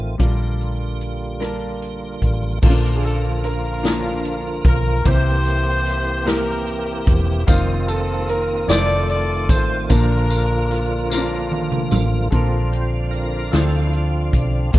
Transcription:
Already playing: A1 D#3 A3 C4 D#4 F4 G4
0.18 A#1 A#2 D3 G3 A#3 D4 F4 G4 A#4, kick, closed hi-hat
0.61 closed hi-hat
1.01 closed hi-hat
1.40 G3 D4 F4 A#4 A5, cross-stick, closed hi-hat
1.82 closed hi-hat
2.22 A1, kick, closed hi-hat
2.62 A#1 A#2 D3 F3 A#3 C#4 D4 D#4 F4 A4, kick, crash
2.69 D4 F4
2.96 G#4
3.03 A4, closed hi-hat
3.44 D4 F4 A#4, closed hi-hat
3.83 A#3 D4 F4 A#4, snare, closed hi-hat
4.25 A#4, closed hi-hat
4.65 B1 A#4, kick, closed hi-hat
5.04 C2 C3 E3 A#3 C4 E4 G4 C5, kick, closed hi-hat
5.46 closed hi-hat
5.87 snare, closed hi-hat
6.25 A#3 E4 G4 A#4, snare, closed hi-hat
6.67 closed hi-hat
7.07 E1, kick, closed hi-hat
7.46 F1 D#3 A#3 C4 D#4 F4 C5, kick, closed hi-hat, tambourine
7.88 A4, closed hi-hat, tambourine
8.22 A4
8.28 A#4, closed hi-hat
8.67 F1 D#3 G3 A3 C4 D#4 F4 A4 C5 D5, snare, closed hi-hat, tambourine
8.74 A3
9.09 D5, closed hi-hat
9.49 A1 C5, kick, closed hi-hat, tambourine
9.89 A#1 A#2 D3 F3 A#3 D4 F4 A4 A#4, kick, closed hi-hat, tambourine
9.99 A#4
10.30 closed hi-hat, tambourine
10.71 snare, closed hi-hat
11.10 A#3 C4 F4 A#4, snare, tambourine
11.17 D4
11.51 high tom
11.72 mid tom
11.91 A1, mid tom, tambourine
12.31 A#1 A#2 D3 F3 C4 D4 F4 A4 A#4 D5 F5, kick, closed hi-hat
12.72 C5, closed hi-hat
13.11 A#4, closed hi-hat
13.52 D2 A3 D4 F4 A4 C5, snare, closed hi-hat
13.86 E4
13.91 F4, closed hi-hat
14.31 B1 D4, kick, closed hi-hat
14.51 D4
14.71 C2 C3 E3 A#3 C4 D4 E4 G4 C5 E5, kick, closed hi-hat

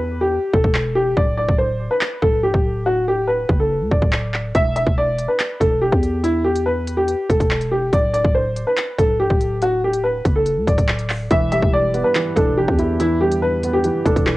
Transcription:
Already playing: E2 B4, downlifter
0.21 G4
0.53 E1 A4, kick
0.64 E1, kick
0.75 clap
0.95 G4
1.17 D1 D5, kick
1.37 D5
1.48 D1, kick
1.58 C5
1.91 B4
2.01 clap
2.22 D1 A4, kick
2.43 C1 G4
2.54 D1, kick
2.86 F#4
3.08 G4
3.28 B4
3.49 F#1, kick
3.60 A4
3.81 D2
3.91 D1 D5, kick
4.02 D1, kick
4.13 clap
4.34 clap
4.55 E1 E5, kick, closed hi-hat
4.76 E5, closed hi-hat
4.86 E1, kick
4.98 D5
5.18 closed hi-hat
5.28 B4
5.39 clap, closed hi-hat
5.60 E1 A4, kick, closed hi-hat
5.81 G4
5.92 E2, kick
6.03 closed hi-hat
6.24 E4, closed hi-hat
6.44 G4
6.56 closed hi-hat
6.66 B4
6.87 closed hi-hat
6.97 G4
7.08 closed hi-hat
7.30 E1 A4, kick, closed hi-hat
7.40 E1, kick, closed hi-hat
7.51 clap
7.61 closed hi-hat
7.71 G4
7.93 D1 D5, kick, closed hi-hat
8.14 D5, closed hi-hat
8.25 D1, kick
8.35 C5
8.56 closed hi-hat
8.67 B4
8.77 clap, closed hi-hat
8.98 D1 A4, kick, closed hi-hat
9.19 C1 G4
9.30 D1, kick
9.41 closed hi-hat
9.62 F#4, closed hi-hat
9.84 G4
9.93 closed hi-hat
10.04 B4
10.25 F#1, kick, closed hi-hat
10.36 A4
10.46 closed hi-hat
10.57 D2
10.67 D1 D5, kick, closed hi-hat
10.78 D1, kick, closed hi-hat
10.89 clap
10.99 closed hi-hat
11.10 clap, open hi-hat
11.31 E1 E3 E5, kick, closed hi-hat
11.52 G3 E5, closed hi-hat
11.62 E1, kick
11.73 D5
11.94 B3, closed hi-hat
12.04 B4
12.15 E3, clap, closed hi-hat
12.36 E1 D4 A4, kick, closed hi-hat
12.57 E3 G4
12.68 E2, kick
12.79 E4, closed hi-hat
13.00 E3 E4, closed hi-hat
13.21 G3 G4
13.32 closed hi-hat
13.42 B4
13.63 B3, closed hi-hat
13.73 G4
13.84 E3, closed hi-hat
14.06 E1 D4 A4, kick, closed hi-hat
14.16 E1, kick, closed hi-hat
14.26 E3, clap

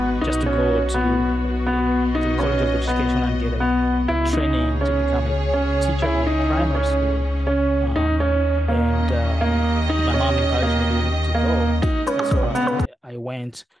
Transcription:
Already playing: G#1 G#3 D#4 F#4 B4
0.21 B1 B2 D#4
0.33 B3
0.46 C#4
0.94 B3
1.66 B3
1.97 D#5
2.15 D#4
2.39 C#4
2.88 B3
3.60 B3
4.08 C#2 C#3 E4
4.33 D#4
4.37 G#4
4.45 C#5
4.81 C#4
5.53 C#4
6.02 E4
6.27 D#4
6.75 C#4
7.47 C#4
7.96 D#2 D#3 D#4
8.20 C#4
8.68 A#3
8.88 D#5
9.05 G4
9.41 A#3
9.90 D#4
10.14 C#4
10.62 A#3
11.35 A#3
11.82 G#1 D#4 F#4, kick, riser, shaker
12.07 C#4 B4, shaker
12.19 G#4, percussion blips
12.26 B4
12.31 D#5 F#5, kick, shaker
12.43 F#4
12.54 B3 D#4, shaker
12.67 B4, shaker
12.79 G#4, kick, shaker

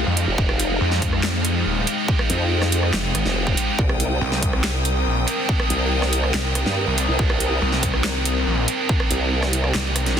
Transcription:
Already playing: G#3 C4 D#4 G4 F5 D#6
0.06 F2
0.17 G#3 C4 D#4 G4, closed hi-hat
0.28 F1
0.38 F1, kick
0.49 cross-stick
0.60 closed hi-hat
0.81 F2
0.92 snare
1.02 kick, closed hi-hat
1.13 G5, cross-stick
1.23 snare, clap
1.45 closed hi-hat
1.66 D#1
1.87 G#3 C4 D#4 G4, closed hi-hat
2.08 kick
2.19 cross-stick
2.30 F2, closed hi-hat
2.62 cross-stick, snare
2.72 closed hi-hat
2.83 cross-stick
2.94 F1, snare, clap
3.15 G#1, cross-stick, closed hi-hat
3.26 F1, snare
3.46 G#3 C4 D#4 G4, kick
3.57 closed hi-hat
3.79 C2 C4 A#4 D#6, kick
3.89 cross-stick
4.00 closed hi-hat
4.10 A#4
4.21 C2
4.32 snare
4.42 kick, closed hi-hat
4.53 cross-stick
4.64 snare, clap
4.85 closed hi-hat
5.06 A#1
5.27 D#3 G3 A#3 D4, closed hi-hat
5.49 kick
5.60 cross-stick
5.70 C2, closed hi-hat
6.02 cross-stick, snare
6.13 closed hi-hat
6.23 cross-stick
6.34 C2, snare, clap
6.55 cross-stick, closed hi-hat
6.66 G2, snare
6.87 C2
6.98 D#3 G3 A#3 D4, closed hi-hat
7.09 C2
7.19 C2, kick
7.30 cross-stick
7.40 closed hi-hat
7.62 C2
7.72 snare
7.83 kick, closed hi-hat
7.94 cross-stick
8.04 snare, clap
8.25 closed hi-hat
8.47 A#1
8.68 D#3 G3 A#3 D4, closed hi-hat
8.89 kick
9.00 cross-stick
9.11 C2, closed hi-hat
9.43 cross-stick, snare
9.53 closed hi-hat
9.64 cross-stick
9.74 C2, snare, clap
9.96 cross-stick, closed hi-hat
10.06 snare, closed hi-hat

